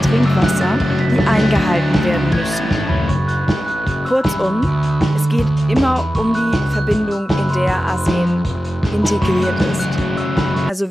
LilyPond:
<<
  \new Staff \with { instrumentName = "Glockenspiel" } { \time 4/4 \key fis \minor \tempo 4 = 157 r8 e'''8 fis'''8 a'''4 b'''8 a'''8 fis'''8~ | fis'''2 gis'''8 a'''4 b''8 | cis'''8 fis'''4 fis'''4 e'''8 b''8 cis'''8~ | cis'''2.~ cis'''8 b''8 |
cis'''8 fis'''4 fis'''4 e'''8 b''8 c'''8~ | c'''2.~ c'''8 b''8 | cis'''8 fis'''4 fis'''4 e'''8 b''8 cis'''8 | }
  \new Staff \with { instrumentName = "Distorted electric guitar" } { \time 4/4 \key fis \minor fis,8 a8 fis8 a8 cis'8 fis'8 a8 cis'8 | d8 a8 d8 a8 a,8 e'4 cis'8 | r1 | r1 |
r1 | r1 | <fis a cis' fis'>4 <fis a cis' fis'>8 <fis a cis' fis'>8 <fis a cis' fis'>4 <fis a cis' fis'>8 <fis a cis' fis'>8 | }
  \new Staff \with { instrumentName = "Overdriven electric guitar" } { \time 4/4 \key fis \minor <fis, cis fis a cis'>8 <fis a cis'>8 <cis fis a cis'>8 <fis a cis'>8 <fis, cis fis a cis'>4 <cis fis a cis'>8 <fis a cis'>8 | <d fis a d'>8 <fis a d'>8 <d fis a d'>8 <fis a d'>8 <a, e a cis' e'>4 <e a cis' e'>8 <a cis' e'>8 | r1 | r1 |
r1 | r1 | <fis, cis fis a cis'>4 <fis, cis fis a cis'>8 <fis, cis fis a cis'>8 <fis, cis fis a cis'>4 <fis, cis fis a cis'>8 <fis, cis fis a cis'>8 | }
  \new Staff \with { instrumentName = "Picked electric bass" } { \clef bass \time 4/4 \key fis \minor fis,,4 fis,4 fis,,4 cis,4 | d,4 d,8 cis,8 a,,4 gis,,8 fis,,8 | fis,,4 a,,4 fis,,8 r8 a,,4 | d,4 d4 d,4 e,4 |
a,,4 cis,4 a,,8 r8 fis,,4 | f,,4 f,4 f,,4 f,,4 | fis,,4 a,,4 fis,,8 r8 fis,,4 | }
  \new DrumStaff \with { instrumentName = "Drums" } \drummode { \time 4/4 <bd cymr>8 cymr8 <bd cymr sn>8 cymr8 <bd cymr>8 cymr8 <bd cymr sn>8 <cymr sn>16 sn16 | <bd cymr>8 cymr8 <bd cymr sn>8 cymr8 <bd cymr>8 cymr8 <bd sn>8 tomfh8 | <hh bd>8 hh8 <hh bd sn>8 hh8 <hh bd>8 hh8 <hh bd sn>8 hh8 | <hh bd>8 hh8 <hh bd sn>8 hh8 <hh bd>8 hh8 <hh bd sn>8 <hh sn>8 |
<hh bd>8 hh8 <hh bd sn>8 hh8 <hh bd>8 hh8 <hh bd sn>8 hh8 | <hh bd>8 hh8 <hh bd sn>8 hh8 <hh bd>8 hh8 <bd sn>8 sn8 | <hh bd>8 hh8 <hh bd sn>8 hh8 <hh bd>8 hh8 <hh bd sn>8 <hh sn>8 | }
>>